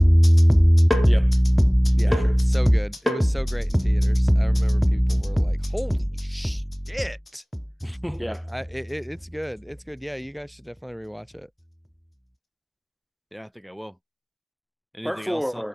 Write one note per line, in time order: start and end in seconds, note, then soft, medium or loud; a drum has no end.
0.00 0.87 E2 loud
0.24 shaker medium
0.38 shaker soft
0.50 kick loud
0.50 shaker soft
0.78 shaker medium
0.91 2.76 B1 medium
0.91 cross-stick medium
0.91 shaker soft
1.04 kick loud
1.04 shaker soft
1.32 shaker medium
1.45 shaker soft
1.58 kick loud
1.58 shaker soft
1.86 shaker medium
1.99 shaker soft
2.12 kick loud
2.12 cross-stick medium
2.12 shaker soft
2.39 shaker medium
2.53 shaker soft
2.66 kick loud
2.66 shaker soft
2.93 shaker medium
3.06 cross-stick medium
3.06 shaker soft
3.20 kick loud
3.20 shaker soft
3.34 3.71 E1 medium
3.47 shaker medium
3.61 shaker soft
3.70 shaker soft
3.74 5.19 B1 loud
3.74 kick medium
3.74 shaker soft
3.79 shaker soft
4.02 shaker medium
4.15 shaker soft
4.28 kick loud
4.28 shaker soft
4.56 shaker medium
4.69 shaker soft
4.82 kick loud
4.82 shaker soft
5.10 shaker medium
5.23 7.09 F#1 medium
5.23 shaker soft
5.37 kick loud
5.37 shaker soft
5.64 shaker medium
5.77 shaker soft
5.91 kick medium
5.91 shaker soft
6.18 shaker medium
6.32 shaker soft
6.36 shaker soft
6.40 shaker soft
6.45 kick medium
6.45 shaker soft
6.72 shaker medium
6.86 shaker soft
6.99 kick medium
6.99 shaker soft
7.26 shaker medium
7.40 shaker soft
7.53 kick medium
7.53 shaker soft
7.80 7.91 E2 medium
7.80 shaker medium
7.93 8.05 B1 medium
7.93 shaker soft
8.07 9.52 E2 loud
8.07 kick medium
8.14 shaker soft
8.34 shaker medium
8.48 shaker soft
8.61 kick medium
8.61 shaker soft
8.88 shaker medium
9.03 shaker soft
9.15 kick medium
9.15 shaker soft
9.43 shaker medium
9.55 11.41 B1 medium
9.55 shaker soft
9.69 kick medium
9.69 shaker soft
9.97 shaker soft
10.01 shaker soft
10.05 shaker soft
10.10 shaker soft
10.15 shaker soft
10.19 kick medium
10.19 shaker medium
10.50 shaker medium
10.64 shaker soft
10.77 kick medium
10.77 shaker soft
11.04 shaker medium
11.18 shaker soft
11.31 kick medium
11.31 shaker soft
11.58 12.13 E2 medium
11.58 shaker medium
11.71 shaker soft
11.85 kick medium
11.85 shaker soft
12.12 12.34 B1 medium
12.12 shaker medium
12.26 shaker soft
12.35 shaker soft
12.44 shaker soft